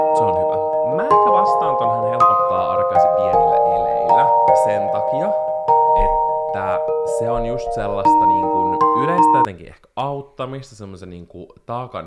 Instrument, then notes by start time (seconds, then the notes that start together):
celesta
Already playing: D#4 A#4 G5 A#5
0.00 D#5
0.17 A#4
0.36 D#5
0.55 A#4
0.73 D#5
0.92 A#4
1.10 G#4 G#5 C6
1.29 C5
1.47 F5
1.65 C5
1.84 F5
2.02 C5
2.20 F5 C6 D#6
2.39 C5
2.58 F5
2.76 C5
2.95 D#5 F5 G5
3.14 C5
3.33 A#4 F5 G#5
3.52 D5
3.71 F5
3.91 D5
4.09 F5 G5 A#5
4.28 D5
4.48 C5 D#5 G5
4.68 D#5
4.88 D#5
5.07 D#5
5.27 D#5
5.48 D#5
5.68 A#4 G5 A#5
5.88 D#5
6.09 G5
6.29 D#5
6.49 G5
6.68 D#5
6.88 A#4
7.08 D5
7.27 F5
7.47 D5
7.66 F5
7.86 D5
8.05 D#4 A#5
8.43 A#4 G5
8.81 A#4 G5 C6
9.18 D#4 A#5